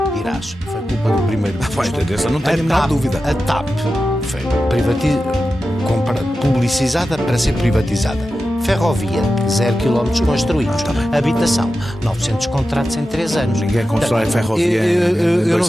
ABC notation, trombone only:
X:1
M:4/4
L:1/8
Q:"Swing" 1/4=216
K:Gm
V:1 name="Trombone"
F B, z2 G B, D G | (3F D B, G, A, B, D, z2 | z3 _A, =A, C D =B, | C D E G2 z2 C- |
C2 ^C =C2 C2 z | z C3 ^C =C2 C- | C z4 z ^E,2 | G, A,2 z B,2 G,2 |
G,6 A,2 | B, C2 z D2 B,2 | B,4 z3 D | C2 B,2 B, A,2 G,- |
G,2 B, D3 A,2 |]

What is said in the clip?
Dirás, foi culpa do primeiro-ministro. Dessa não tenho a menor dúvida. A TAP foi privati- compra- publicizada para ser privatizada. Ferrovia, zero quilómetros construídos. Ah, tá. Habitação, 900 contratos em três anos. Ninguém constrói Portanto, ferrovia Eu, em- eu- eu não anos.